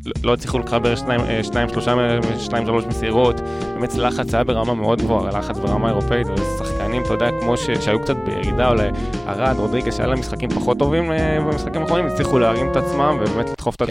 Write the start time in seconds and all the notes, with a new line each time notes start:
Already playing: D2
0.03 shaker
0.15 D#2, kick, closed hi-hat, shaker
0.36 high conga, shaker
0.49 A#2, kick, closed hi-hat, shaker
0.53 F#4
0.71 B2 G#4, shaker
0.84 A#1 C#3 G#4, snare, closed hi-hat, shaker
1.05 shaker
1.18 G#3 C#4 F4 F#4, kick, open hi-hat, low conga, shaker
1.39 G#2 F4, shaker
1.53 A#1 A#2 F#4, kick, closed hi-hat, shaker
1.74 high conga, shaker
1.87 closed hi-hat, shaker
2.09 B2 G#4, high conga, shaker
2.22 C#2, snare, closed hi-hat, high conga, shaker
2.43 G#2 F4, shaker
2.56 closed hi-hat, low conga, shaker
2.77 A#2 F#4, shaker
2.90 D#2 A#2 G4, kick, closed hi-hat, shaker
3.11 high conga, shaker
3.25 kick, closed hi-hat, shaker
3.46 shaker
3.60 A#1, snare, closed hi-hat, shaker
3.81 shaker
3.93 A#3 C#4 E4 G4, kick, open hi-hat, low conga, shaker
4.15 shaker
4.28 D#2, kick, closed hi-hat, shaker
4.49 kick, high conga, shaker
4.63 snare, closed hi-hat, shaker
4.84 high conga, shaker
4.96 C#2 G#3 B3 D#4 F4, snare, closed hi-hat, high conga, shaker
5.19 shaker
5.31 B1 F#2 D#4, closed hi-hat, low conga, shaker
5.54 A#2 G4, shaker
5.65 C2 G3 A#3 C#4 E4, kick, closed hi-hat, shaker
5.88 high conga, shaker
6.01 kick, closed hi-hat, shaker
6.23 D3 A#4, shaker
6.36 G1 E3 C5, snare, closed hi-hat, shaker
6.57 E3 C#5, shaker
6.70 kick, open hi-hat, low conga, shaker
6.91 E3 C5, shaker
7.05 A#1, kick, closed hi-hat, shaker
7.26 high conga, shaker
7.39 closed hi-hat, shaker
7.61 D3 A#4, high conga, shaker
7.74 C#2, snare, closed hi-hat, high conga, shaker
7.95 shaker
8.08 E1 C3 A4, closed hi-hat, low conga, shaker
8.30 shaker
8.43 F1 B2 G#4, kick, closed hi-hat, shaker
8.64 G#2 F4, high conga, shaker
8.76 G#3 B3 D#4 F4, kick, closed hi-hat, low conga, shaker
8.99 A#2 F#4, shaker
9.12 B1 G#2 F4, snare, closed hi-hat, shaker
9.34 shaker
9.44 G#3 B3 D#4 G#4, kick, open hi-hat, low conga, shaker
9.68 shaker
9.80 A#1, closed hi-hat, shaker
10.01 kick, high conga, shaker
10.15 snare, closed hi-hat, shaker
10.36 high conga, shaker
10.47 G#1 G#3 B3 D#4 F4, snare, closed hi-hat, high conga, shaker
10.70 shaker
10.83 D2, closed hi-hat, low conga, shaker
11.05 shaker
11.17 D#2 A#2 F#3 G#3 C#4 F#4 F5, kick, closed hi-hat, shaker
11.39 high conga, shaker
11.52 kick, closed hi-hat, shaker
11.73 F#3 D#5, shaker
11.88 A#1, snare, closed hi-hat, shaker
12.09 shaker
12.20 F3 F#3 G#3 C#4 F4 C#5, kick, open hi-hat, low conga, shaker
12.43 shaker
12.56 C#2, kick, closed hi-hat, shaker
12.77 high conga, shaker
12.91 closed hi-hat, shaker
13.11 high conga, shaker
13.25 D#2 C#3 A#4, snare, closed hi-hat, high conga, shaker
13.47 shaker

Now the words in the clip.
לא- לא הצליחו לחבר שניים, אה, שניים, שלושה, שניים, שלוש מסירות, באמת לחץ היה ברמה מאוד גבוהה, לחץ ברמה אירופאית, ושחקנים, אתה יודע, כמו ש- שהיו קצת בירידה, אולי ארד, רודריגס, שהיה להם משחקים פחות טובים אה, במשחקים האחרונים, הצליחו להרים את עצמם ובאמת לדחוף את כן.